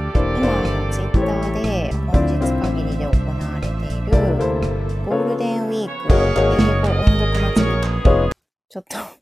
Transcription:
Already playing: string section F3 G3 A3 D4, tonewheel organ A3 F4 G4 D5, horn section G4 A4 D5
0.14 fingered electric bass E1, upright piano E3 A#3 D4 E4 C5, string section E3 A#3 C4, tonewheel organ A#3 D4 E4 C5, kick, closed hi-hat
0.42 fingered electric bass F1, upright piano A#3 D4 E4 C5, closed hi-hat
0.65 fingered electric bass G1, cross-stick, closed hi-hat
0.92 cross-stick, closed hi-hat
1.13 fingered electric bass A1, upright piano A2 A3 E4 G4 C5, tonewheel organ G3 C#4 E4 G4, string section G3 A3 C#4 E5, horn section E4 G4 C#5, kick, closed hi-hat
1.19 tonewheel organ A4, upright piano C#5
1.43 closed hi-hat
1.64 fingered electric bass A#1, cross-stick, closed hi-hat
1.91 fingered electric bass C#2, closed hi-hat
2.13 fingered electric bass D2, upright piano D3 C4 E4 F4 D5, tonewheel organ F3 D4 C5 E5, string section F3 C4 D4, kick, closed hi-hat
2.41 fingered electric bass C2, upright piano C4 E4 F4 C5, closed hi-hat
2.63 fingered electric bass A1, cross-stick, closed hi-hat
2.92 cross-stick, closed hi-hat
3.13 fingered electric bass C2, kick, closed hi-hat
3.40 fingered electric bass D2, closed hi-hat
3.63 fingered electric bass A1, cross-stick, closed hi-hat
3.77 cross-stick
3.90 fingered electric bass A#1, closed hi-hat
4.11 fingered electric bass C2, upright piano C3 A#3 E4 A4 D5, tonewheel organ E3 A#3 D4 A4, string section A#3 A4, kick, closed hi-hat
4.39 fingered electric bass D2, upright piano A#3 E4 A4 C5, closed hi-hat
4.62 fingered electric bass G1, cross-stick, closed hi-hat
4.89 closed hi-hat
5.10 upright piano C#3 B3 F4 A4 C#5, tonewheel organ F3 B3 C#4 A4, string section B3 C#4 F4
5.60 tonewheel organ G4 E5
5.86 tonewheel organ B4, horn section C#5
6.08 fingered electric bass F#1, tonewheel organ F#3 A#3 C#4 D#4 G4, upright piano A#3 D#4 F#4 G#4 C#5, horn section G#4 A#4 C#5, kick, crash
6.14 tonewheel organ G#4
6.36 fingered electric bass G#1, upright piano A#3 D#4 F#4 G#4 C#5, clap, ride
6.58 fingered electric bass F#1, snare, ride
6.85 horn section G#4 A#4 D#5, clap, ride
7.07 fingered electric bass G#1, kick, ride
7.35 clap, ride
7.56 fingered electric bass A#1, horn section C#5, snare, ride
7.83 horn section B3 C#4 G#4, clap, ride
8.05 fingered electric bass F1, tonewheel organ F3 B3 C#4 D#4 G4, upright piano B3 D#4 F4 G#4 C#5, kick, ride
8.11 tonewheel organ G#4

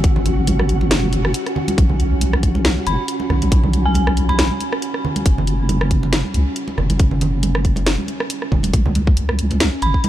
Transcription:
Already playing: analog synth pad C#4, synth texture F#4
0.04 wobble bass G#1, kick, closed hi-hat, muted conga
0.16 low conga
0.26 closed hi-hat, low conga
0.47 closed hi-hat, high conga
0.59 cross-stick
0.69 closed hi-hat
0.81 muted conga
0.91 wobble bass F#1, snare, closed hi-hat
1.03 high conga
1.13 closed hi-hat, muted conga
1.25 cross-stick
1.34 closed hi-hat
1.46 cross-stick, closed hi-hat
1.56 low conga
1.68 closed hi-hat, high conga
1.78 wobble bass B1, kick, closed hi-hat
1.89 low conga
2.00 closed hi-hat
2.21 closed hi-hat, high conga
2.33 cross-stick
2.43 kick, closed hi-hat
2.55 muted conga
2.65 snare, closed hi-hat
2.77 high conga
2.87 wobble bass F#1, synth bell B5, closed hi-hat
3.08 closed hi-hat
3.20 muted conga
3.30 wobble bass B1, cross-stick, low conga
3.42 closed hi-hat, high conga
3.52 wobble bass B1, kick, closed hi-hat, muted conga
3.64 low conga
3.73 closed hi-hat
3.86 synth bell G#5
3.94 closed hi-hat, high conga
4.07 cross-stick
4.17 closed hi-hat
4.29 synth bell B5, muted conga
4.39 snare, closed hi-hat
4.51 high conga
4.60 closed hi-hat, muted conga
4.73 cross-stick
4.82 closed hi-hat
4.94 cross-stick
5.05 low conga
5.16 closed hi-hat, high conga
5.26 wobble bass F#1, kick, closed hi-hat
5.38 low conga
5.47 closed hi-hat
5.69 closed hi-hat, high conga
5.81 cross-stick
5.91 kick, closed hi-hat
6.03 muted conga
6.13 snare, closed hi-hat
6.24 high conga
6.34 wobble bass C#2, closed hi-hat
6.56 closed hi-hat
6.68 muted conga
6.78 wobble bass F#1, cross-stick, low conga
6.90 closed hi-hat, high conga
7.00 wobble bass F#1, kick, closed hi-hat, muted conga
7.11 low conga
7.21 closed hi-hat, low conga
7.43 closed hi-hat, high conga
7.55 cross-stick
7.65 kick, closed hi-hat
7.76 closed hi-hat, muted conga
7.87 snare, closed hi-hat
7.98 high conga
8.08 closed hi-hat, muted conga
8.20 cross-stick
8.30 closed hi-hat
8.42 cross-stick
8.52 wobble bass E1, kick, low conga
8.63 closed hi-hat, high conga
8.73 wobble bass C#2, analog synth pad C#4, kick, closed hi-hat, muted conga
8.86 low conga
8.95 closed hi-hat, high conga
9.07 kick
9.17 closed hi-hat
9.29 cross-stick
9.39 closed hi-hat
9.50 closed hi-hat, muted conga, high conga
9.60 snare, closed hi-hat
9.82 wobble bass G#1, synth bell B5, closed hi-hat
9.94 kick
10.04 closed hi-hat, high conga

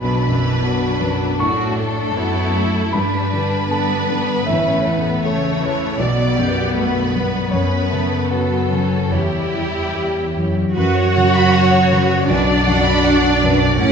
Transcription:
Already playing: grand piano B1 B5, cello section B2, viola section F#3, violin section D4 B4
0.27 grand piano F#2, viola section E3
0.64 viola section F#3, grand piano F#4
1.01 grand piano F#2
1.40 grand piano A2 C#6, cello section A2, viola section A3, violin section F#4
1.79 grand piano A3, violin section A4
2.17 cello section F#2, viola section B3, violin section E4, grand piano F#4
2.55 viola section A3, grand piano A3
2.93 cello section G2, grand piano G2 B5, viola section G3, violin section D4 B4
3.32 grand piano D3, violin section D4
3.70 viola section B3, violin section D4, grand piano A4 A5
4.10 grand piano D3
4.46 grand piano A1 E5, cello section A2, viola section A3, violin section C#4
4.86 grand piano E2, violin section B3
5.22 cello section C#3, violin section A3 C#5, viola section A3, grand piano A4
5.61 grand piano E2, viola section E3
5.98 grand piano B1 D5, cello section B2, viola section F#3, violin section B3 D5
6.37 grand piano F#2, viola section G4
6.74 cello section G2, viola section A3, grand piano F#4, violin section B4
7.13 grand piano F#3, viola section B3
7.51 cello section F#2, grand piano F#2 C#5, violin section C#4 B4
7.91 grand piano C#3, violin section A3
8.30 viola section F#3, violin section B3 A4, grand piano F#4 B4
8.72 grand piano C#3, violin section C#4
9.12 cello section E2, grand piano E2 C#5, viola section G3, violin section E4 G4
9.55 grand piano E3
9.95 cello section E2, grand piano G4
10.37 cello section F#2, grand piano E3
10.76 double bass section F#2, grand piano F#2, viola section F#3, cello section F#4, violin section B4 C#5
10.94 violin section C#5
11.15 grand piano C#3, violin section F#5
11.35 violin section B5
11.52 grand piano F#4, violin section F#5
11.71 violin section C#5
11.91 grand piano C#3, violin section B4
12.11 violin section C#5
12.29 double bass section B1, grand piano B1, cello section D4, violin section B4 D5
12.47 violin section D5
12.65 grand piano F#2, violin section F#5
12.84 violin section B5
13.02 grand piano F#4, violin section F#5
13.22 violin section D5
13.42 grand piano F#2, violin section B4
13.60 violin section D5
13.78 double bass section A1, grand piano A2, viola section A3, cello section C#4, violin section D5 F#5

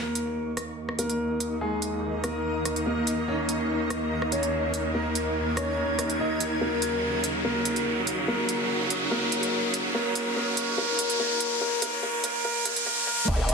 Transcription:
Already playing: string section D#2 D#3 A#3, grand piano A#3 A#4, ambient pad D#4 C#6, riser
0.15 ambient pad A#4, closed hi-hat
0.25 ambient pad D#6
0.38 ambient pad D#5
0.57 cross-stick, closed hi-hat
0.89 cross-stick
0.99 grand piano A#3 A#4, closed hi-hat
1.10 closed hi-hat
1.40 closed hi-hat
1.61 grand piano G#3 G#4
1.82 closed hi-hat
2.24 grand piano A#3 A#4, cross-stick, closed hi-hat
2.65 cross-stick, closed hi-hat
2.76 closed hi-hat
2.86 grand piano A#3 A#4
3.07 closed hi-hat
3.28 grand piano C#4 C#5
3.49 closed hi-hat
3.59 ambient pad G#6
3.90 cross-stick, closed hi-hat
4.22 cross-stick
4.32 grand piano C#4 C#5, closed hi-hat
4.43 closed hi-hat
4.74 closed hi-hat
4.95 grand piano A#3 A#4
5.15 closed hi-hat
5.57 grand piano C#4 C#5, cross-stick, closed hi-hat
5.99 cross-stick, closed hi-hat
6.10 closed hi-hat
6.20 grand piano D#4 D#5
6.40 closed hi-hat
6.61 string section C#3 F#3, grand piano A#3 A#4
6.82 closed hi-hat
6.92 ambient pad D#6
7.24 closed hi-hat
7.45 grand piano A#3 A#4
7.65 closed hi-hat
7.76 closed hi-hat
8.07 ambient pad C#5, closed hi-hat
8.28 grand piano A#3 A#4
8.49 closed hi-hat
8.90 closed hi-hat
9.11 grand piano A#3 A#4
9.32 closed hi-hat
9.43 closed hi-hat
9.74 closed hi-hat
9.95 grand piano A#3 A#4
10.15 closed hi-hat
10.25 ambient pad G#6
10.36 grand piano A#3 A#4
10.57 closed hi-hat
10.78 grand piano A#3 A#4
10.99 closed hi-hat
11.10 closed hi-hat
11.20 grand piano A#3 A#4
11.40 closed hi-hat
11.61 grand piano A#3 A#4
11.82 grand piano A#3 A#4, closed hi-hat
12.03 grand piano A#3 A#4
12.24 grand piano A#3 A#4, closed hi-hat
12.45 grand piano A#3 A#4
12.65 grand piano A#3 A#4, closed hi-hat
12.76 closed hi-hat
12.86 grand piano A#3 A#4
13.07 grand piano A#3 A#4
13.28 wobble bass D#1, string section D#3 A#3 A#4, kick, crash
13.49 closed hi-hat

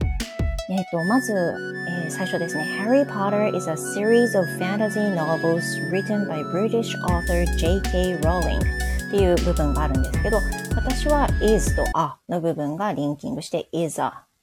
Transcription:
Already playing: synth pluck F#5
0.01 808-style bass F#1, flute F#5, kick
0.20 flute E5, snare, clap, closed hi-hat
0.39 808-style bass F#1, kick
0.58 synth pluck E5
0.78 synth pluck F#5, flute F#5
0.96 analog synth pad C#3 F#3 B3 F#4, flute A6
1.35 flute G#6
1.54 flute F#6
1.73 flute A6
2.11 flute G#6
2.50 flute A6
2.88 flute G#6
3.07 flute F#6
3.26 flute E6
3.84 flute F#6
4.02 analog synth pad A3 E4, flute A6
4.41 flute G#6
4.60 flute F#6
4.79 flute A6
5.17 flute G#6
5.55 flute A6
5.93 flute G#6
6.13 flute F#6
6.32 flute E6
6.89 flute F#6
7.08 808-style bass B1, string section B2 C#3 F#3, analog synth pad B3 F#4, flute A6, kick, closed hi-hat
7.27 open hi-hat
7.46 synth pluck G#5, flute G#6, closed hi-hat
7.53 closed hi-hat
7.59 closed hi-hat
7.65 808-style bass B1, flute F#6, kick, closed hi-hat
7.85 synth pluck F#5, flute A6, snare, clap, closed hi-hat
8.04 closed hi-hat
8.23 808-style bass B1, flute G#6, kick, closed hi-hat
8.42 synth pluck G#5, closed hi-hat
8.61 808-style bass B1, flute A6, kick, closed hi-hat
8.80 synth pluck F#5, open hi-hat
8.99 flute G#6, closed hi-hat
9.18 808-style bass B1, flute F#6, kick, closed hi-hat
9.37 flute E6, snare, clap, closed hi-hat
9.57 closed hi-hat
9.75 closed hi-hat
9.95 808-style bass B1, flute F#6, kick, closed hi-hat
10.04 closed hi-hat
10.14 808-style bass F#1, string section A2 C#3 E3, analog synth pad C#3 F#3 A3 E4, flute A6, kick, closed hi-hat
10.33 open hi-hat
10.52 synth pluck G#5, flute G#6, closed hi-hat
10.58 closed hi-hat
10.65 closed hi-hat
10.71 808-style bass F#1, flute F#6, kick, closed hi-hat
10.90 synth pluck F#5, flute A6, snare, clap, closed hi-hat
11.09 closed hi-hat
11.28 808-style bass F#1, flute G#6, kick, closed hi-hat
11.48 synth pluck G#5, closed hi-hat
11.67 808-style bass F#1, flute A6, kick, closed hi-hat
11.86 synth pluck F#5, closed hi-hat, open hi-hat

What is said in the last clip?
えっ、ー、と、まず、えー、最初ですね。Harry Potter is a series of fantasy novels written by British author J.K. Rowling っ ていう部分があるんですけど、私は is と a の部分がリンキングして is a,